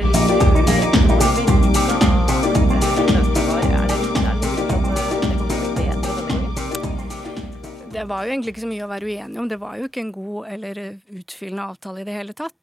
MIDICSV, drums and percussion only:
0, 0, Header, 1, 2, 480
1, 0, Start_track
1, 0, Tempo, 535714
1, 1324, Time_signature, 4, 2, 24, 8
1, 10940, End_track
2, 0, Start_track
2, 0, Title_t, "Drums"
2, 124, Note_on_c, 9, 46, 112
2, 125, Note_on_c, 9, 82, 76
2, 213, Note_off_c, 9, 46, 0
2, 214, Note_off_c, 9, 82, 0
2, 256, Note_on_c, 9, 42, 62
2, 257, Note_on_c, 9, 82, 33
2, 345, Note_off_c, 9, 42, 0
2, 346, Note_off_c, 9, 82, 0
2, 361, Note_on_c, 9, 42, 51
2, 362, Note_on_c, 9, 82, 42
2, 365, Note_on_c, 9, 36, 122
2, 451, Note_off_c, 9, 42, 0
2, 452, Note_off_c, 9, 82, 0
2, 454, Note_off_c, 9, 36, 0
2, 497, Note_on_c, 9, 82, 29
2, 587, Note_off_c, 9, 82, 0
2, 601, Note_on_c, 9, 46, 109
2, 602, Note_on_c, 9, 82, 76
2, 690, Note_off_c, 9, 46, 0
2, 691, Note_off_c, 9, 82, 0
2, 735, Note_on_c, 9, 42, 63
2, 736, Note_on_c, 9, 82, 33
2, 825, Note_off_c, 9, 42, 0
2, 826, Note_off_c, 9, 82, 0
2, 836, Note_on_c, 9, 38, 116
2, 841, Note_on_c, 9, 42, 49
2, 842, Note_on_c, 9, 82, 44
2, 845, Note_on_c, 9, 36, 127
2, 925, Note_off_c, 9, 38, 0
2, 931, Note_off_c, 9, 42, 0
2, 932, Note_off_c, 9, 82, 0
2, 934, Note_off_c, 9, 36, 0
2, 975, Note_on_c, 9, 82, 31
2, 1065, Note_off_c, 9, 82, 0
2, 1081, Note_on_c, 9, 46, 116
2, 1082, Note_on_c, 9, 82, 80
2, 1171, Note_off_c, 9, 46, 0
2, 1172, Note_off_c, 9, 82, 0
2, 1215, Note_on_c, 9, 42, 60
2, 1216, Note_on_c, 9, 82, 33
2, 1304, Note_off_c, 9, 42, 0
2, 1305, Note_off_c, 9, 82, 0
2, 1322, Note_on_c, 9, 42, 51
2, 1322, Note_on_c, 9, 82, 45
2, 1325, Note_on_c, 9, 36, 120
2, 1411, Note_off_c, 9, 42, 0
2, 1412, Note_off_c, 9, 82, 0
2, 1415, Note_off_c, 9, 36, 0
2, 1457, Note_on_c, 9, 82, 31
2, 1547, Note_off_c, 9, 82, 0
2, 1561, Note_on_c, 9, 46, 107
2, 1562, Note_on_c, 9, 82, 77
2, 1651, Note_off_c, 9, 46, 0
2, 1652, Note_off_c, 9, 82, 0
2, 1692, Note_on_c, 9, 38, 37
2, 1697, Note_on_c, 9, 42, 66
2, 1698, Note_on_c, 9, 82, 34
2, 1782, Note_off_c, 9, 38, 0
2, 1787, Note_off_c, 9, 42, 0
2, 1788, Note_off_c, 9, 82, 0
2, 1800, Note_on_c, 9, 38, 113
2, 1805, Note_on_c, 9, 36, 124
2, 1805, Note_on_c, 9, 42, 50
2, 1806, Note_on_c, 9, 82, 46
2, 1890, Note_off_c, 9, 38, 0
2, 1895, Note_off_c, 9, 36, 0
2, 1895, Note_off_c, 9, 42, 0
2, 1896, Note_off_c, 9, 82, 0
2, 2043, Note_on_c, 9, 46, 103
2, 2044, Note_on_c, 9, 82, 80
2, 2133, Note_off_c, 9, 46, 0
2, 2134, Note_off_c, 9, 82, 0
2, 2177, Note_on_c, 9, 42, 64
2, 2178, Note_on_c, 9, 82, 34
2, 2267, Note_off_c, 9, 42, 0
2, 2268, Note_off_c, 9, 82, 0
2, 2283, Note_on_c, 9, 42, 50
2, 2284, Note_on_c, 9, 82, 44
2, 2285, Note_on_c, 9, 36, 116
2, 2373, Note_off_c, 9, 42, 0
2, 2374, Note_off_c, 9, 82, 0
2, 2375, Note_off_c, 9, 36, 0
2, 2418, Note_on_c, 9, 82, 31
2, 2508, Note_off_c, 9, 82, 0
2, 2522, Note_on_c, 9, 46, 107
2, 2523, Note_on_c, 9, 82, 77
2, 2612, Note_off_c, 9, 46, 0
2, 2613, Note_off_c, 9, 82, 0
2, 2656, Note_on_c, 9, 42, 65
2, 2657, Note_on_c, 9, 82, 34
2, 2746, Note_off_c, 9, 42, 0
2, 2747, Note_off_c, 9, 82, 0
2, 2758, Note_on_c, 9, 38, 111
2, 2763, Note_on_c, 9, 42, 51
2, 2764, Note_on_c, 9, 82, 46
2, 2766, Note_on_c, 9, 36, 121
2, 2847, Note_off_c, 9, 38, 0
2, 2852, Note_off_c, 9, 42, 0
2, 2853, Note_off_c, 9, 82, 0
2, 2855, Note_off_c, 9, 36, 0
2, 2900, Note_on_c, 9, 82, 32
2, 2989, Note_off_c, 9, 82, 0
2, 3005, Note_on_c, 9, 46, 111
2, 3006, Note_on_c, 9, 82, 85
2, 3094, Note_off_c, 9, 46, 0
2, 3095, Note_off_c, 9, 82, 0
2, 3140, Note_on_c, 9, 42, 63
2, 3141, Note_on_c, 9, 82, 33
2, 3229, Note_off_c, 9, 42, 0
2, 3230, Note_off_c, 9, 82, 0
2, 3246, Note_on_c, 9, 36, 117
2, 3246, Note_on_c, 9, 42, 51
2, 3247, Note_on_c, 9, 82, 46
2, 3335, Note_off_c, 9, 36, 0
2, 3336, Note_off_c, 9, 42, 0
2, 3337, Note_off_c, 9, 82, 0
2, 3381, Note_on_c, 9, 82, 30
2, 3470, Note_off_c, 9, 82, 0
2, 3484, Note_on_c, 9, 46, 103
2, 3485, Note_on_c, 9, 82, 81
2, 3574, Note_off_c, 9, 46, 0
2, 3575, Note_off_c, 9, 82, 0
2, 3612, Note_on_c, 9, 38, 35
2, 3617, Note_on_c, 9, 42, 66
2, 3618, Note_on_c, 9, 82, 35
2, 3702, Note_off_c, 9, 38, 0
2, 3707, Note_off_c, 9, 42, 0
2, 3708, Note_off_c, 9, 82, 0
2, 3719, Note_on_c, 9, 38, 114
2, 3725, Note_on_c, 9, 42, 54
2, 3726, Note_on_c, 9, 36, 119
2, 3726, Note_on_c, 9, 82, 48
2, 3809, Note_off_c, 9, 38, 0
2, 3814, Note_off_c, 9, 42, 0
2, 3815, Note_off_c, 9, 36, 0
2, 3815, Note_off_c, 9, 82, 0
2, 3964, Note_on_c, 9, 46, 100
2, 3965, Note_on_c, 9, 82, 81
2, 4053, Note_off_c, 9, 46, 0
2, 4054, Note_off_c, 9, 82, 0
2, 4098, Note_on_c, 9, 42, 65
2, 4099, Note_on_c, 9, 82, 36
2, 4188, Note_off_c, 9, 42, 0
2, 4189, Note_off_c, 9, 82, 0
2, 4206, Note_on_c, 9, 36, 117
2, 4207, Note_on_c, 9, 42, 52
2, 4208, Note_on_c, 9, 82, 46
2, 4295, Note_off_c, 9, 36, 0
2, 4297, Note_off_c, 9, 42, 0
2, 4298, Note_off_c, 9, 82, 0
2, 4340, Note_on_c, 9, 82, 31
2, 4429, Note_off_c, 9, 82, 0
2, 4446, Note_on_c, 9, 46, 104
2, 4447, Note_on_c, 9, 82, 83
2, 4536, Note_off_c, 9, 46, 0
2, 4537, Note_off_c, 9, 82, 0
2, 4580, Note_on_c, 9, 42, 65
2, 4581, Note_on_c, 9, 82, 35
2, 4669, Note_off_c, 9, 42, 0
2, 4670, Note_off_c, 9, 82, 0
2, 4680, Note_on_c, 9, 38, 116
2, 4685, Note_on_c, 9, 36, 119
2, 4685, Note_on_c, 9, 42, 53
2, 4686, Note_on_c, 9, 82, 46
2, 4769, Note_off_c, 9, 38, 0
2, 4774, Note_off_c, 9, 42, 0
2, 4775, Note_off_c, 9, 36, 0
2, 4775, Note_off_c, 9, 82, 0
2, 4820, Note_on_c, 9, 82, 33
2, 4910, Note_off_c, 9, 82, 0
2, 4926, Note_on_c, 9, 46, 106
2, 4926, Note_on_c, 9, 82, 85
2, 5015, Note_off_c, 9, 46, 0
2, 5016, Note_off_c, 9, 82, 0
2, 5060, Note_on_c, 9, 42, 63
2, 5061, Note_on_c, 9, 82, 34
2, 5149, Note_off_c, 9, 42, 0
2, 5150, Note_off_c, 9, 82, 0
2, 5165, Note_on_c, 9, 36, 116
2, 5165, Note_on_c, 9, 42, 54
2, 5166, Note_on_c, 9, 82, 49
2, 5254, Note_off_c, 9, 36, 0
2, 5255, Note_off_c, 9, 42, 0
2, 5256, Note_off_c, 9, 82, 0
2, 5303, Note_on_c, 9, 82, 32
2, 5393, Note_off_c, 9, 82, 0
2, 5405, Note_on_c, 9, 46, 100
2, 5406, Note_on_c, 9, 82, 86
2, 5495, Note_off_c, 9, 46, 0
2, 5496, Note_off_c, 9, 82, 0
2, 5534, Note_on_c, 9, 38, 36
2, 5540, Note_on_c, 9, 42, 69
2, 5540, Note_on_c, 9, 82, 35
2, 5624, Note_off_c, 9, 38, 0
2, 5629, Note_off_c, 9, 42, 0
2, 5630, Note_off_c, 9, 82, 0
2, 5641, Note_on_c, 9, 38, 118
2, 5644, Note_on_c, 9, 36, 114
2, 5646, Note_on_c, 9, 42, 54
2, 5647, Note_on_c, 9, 82, 51
2, 5731, Note_off_c, 9, 38, 0
2, 5734, Note_off_c, 9, 36, 0
2, 5736, Note_off_c, 9, 42, 0
2, 5737, Note_off_c, 9, 82, 0
2, 5883, Note_on_c, 9, 46, 100
2, 5884, Note_on_c, 9, 82, 83
2, 5973, Note_off_c, 9, 46, 0
2, 5974, Note_off_c, 9, 82, 0
2, 6017, Note_on_c, 9, 42, 69
2, 6018, Note_on_c, 9, 82, 36
2, 6106, Note_off_c, 9, 42, 0
2, 6107, Note_off_c, 9, 82, 0
2, 6124, Note_on_c, 9, 36, 111
2, 6124, Note_on_c, 9, 42, 56
2, 6125, Note_on_c, 9, 82, 48
2, 6213, Note_off_c, 9, 36, 0
2, 6214, Note_off_c, 9, 42, 0
2, 6214, Note_off_c, 9, 82, 0
2, 6259, Note_on_c, 9, 82, 34
2, 6349, Note_off_c, 9, 82, 0
2, 6364, Note_on_c, 9, 46, 101
2, 6365, Note_on_c, 9, 82, 83
2, 6454, Note_off_c, 9, 46, 0
2, 6455, Note_off_c, 9, 82, 0
2, 6499, Note_on_c, 9, 42, 70
2, 6500, Note_on_c, 9, 82, 35
2, 6588, Note_off_c, 9, 42, 0
2, 6589, Note_off_c, 9, 82, 0
2, 6599, Note_on_c, 9, 38, 121
2, 6604, Note_on_c, 9, 36, 114
2, 6605, Note_on_c, 9, 42, 55
2, 6605, Note_on_c, 9, 82, 48
2, 6689, Note_off_c, 9, 38, 0
2, 6694, Note_off_c, 9, 36, 0
2, 6694, Note_off_c, 9, 42, 0
2, 6695, Note_off_c, 9, 82, 0
2, 6739, Note_on_c, 9, 82, 33
2, 6829, Note_off_c, 9, 82, 0
2, 6843, Note_on_c, 9, 46, 106
2, 6843, Note_on_c, 9, 82, 88
2, 6932, Note_off_c, 9, 46, 0
2, 6933, Note_off_c, 9, 82, 0
2, 6976, Note_on_c, 9, 42, 69
2, 6977, Note_on_c, 9, 82, 34
2, 7066, Note_off_c, 9, 42, 0
2, 7067, Note_off_c, 9, 82, 0
2, 7083, Note_on_c, 9, 42, 55
2, 7084, Note_on_c, 9, 82, 46
2, 7085, Note_on_c, 9, 36, 116
2, 7172, Note_off_c, 9, 42, 0
2, 7173, Note_off_c, 9, 82, 0
2, 7174, Note_off_c, 9, 36, 0
2, 7218, Note_on_c, 9, 82, 31
2, 7308, Note_off_c, 9, 82, 0
2, 7323, Note_on_c, 9, 46, 100
2, 7324, Note_on_c, 9, 82, 82
2, 7412, Note_off_c, 9, 46, 0
2, 7413, Note_off_c, 9, 82, 0
2, 7451, Note_on_c, 9, 38, 38
2, 7456, Note_on_c, 9, 42, 70
2, 7457, Note_on_c, 9, 82, 34
2, 7541, Note_off_c, 9, 38, 0
2, 7546, Note_off_c, 9, 42, 0
2, 7547, Note_off_c, 9, 82, 0
2, 7559, Note_on_c, 9, 38, 127
2, 7564, Note_on_c, 9, 42, 57
2, 7565, Note_on_c, 9, 36, 115
2, 7565, Note_on_c, 9, 82, 48
2, 7648, Note_off_c, 9, 38, 0
2, 7653, Note_off_c, 9, 42, 0
2, 7654, Note_off_c, 9, 82, 0
2, 7655, Note_off_c, 9, 36, 0
2, 7698, Note_on_c, 9, 82, 33
2, 7788, Note_off_c, 9, 82, 0
2, 7802, Note_on_c, 9, 46, 101
2, 7803, Note_on_c, 9, 82, 82
2, 7892, Note_off_c, 9, 46, 0
2, 7892, Note_off_c, 9, 82, 0
2, 7938, Note_on_c, 9, 42, 69
2, 7939, Note_on_c, 9, 82, 37
2, 8027, Note_off_c, 9, 42, 0
2, 8028, Note_off_c, 9, 82, 0
2, 8044, Note_on_c, 9, 42, 57
2, 8045, Note_on_c, 9, 36, 115
2, 8045, Note_on_c, 9, 82, 47
2, 8134, Note_off_c, 9, 42, 0
2, 8135, Note_off_c, 9, 36, 0
2, 8135, Note_off_c, 9, 82, 0
2, 8179, Note_on_c, 9, 82, 33
2, 8269, Note_off_c, 9, 82, 0
2, 8282, Note_on_c, 9, 46, 98
2, 8283, Note_on_c, 9, 82, 83
2, 8372, Note_off_c, 9, 46, 0
2, 8373, Note_off_c, 9, 82, 0
2, 8418, Note_on_c, 9, 42, 69
2, 8419, Note_on_c, 9, 82, 34
2, 8508, Note_off_c, 9, 42, 0
2, 8509, Note_off_c, 9, 82, 0
2, 8518, Note_on_c, 9, 38, 123
2, 8523, Note_on_c, 9, 42, 59
2, 8524, Note_on_c, 9, 82, 48
2, 8526, Note_on_c, 9, 36, 116
2, 8608, Note_off_c, 9, 38, 0
2, 8613, Note_off_c, 9, 42, 0
2, 8614, Note_off_c, 9, 82, 0
2, 8615, Note_off_c, 9, 36, 0
2, 8660, Note_on_c, 9, 82, 33
2, 8750, Note_off_c, 9, 82, 0
2, 8767, Note_on_c, 9, 46, 107
2, 8768, Note_on_c, 9, 82, 87
2, 8856, Note_off_c, 9, 46, 0
2, 8857, Note_off_c, 9, 82, 0
2, 8901, Note_on_c, 9, 42, 68
2, 8902, Note_on_c, 9, 82, 34
2, 8990, Note_off_c, 9, 42, 0
2, 8991, Note_off_c, 9, 82, 0
2, 10940, End_track
0, 0, End_of_file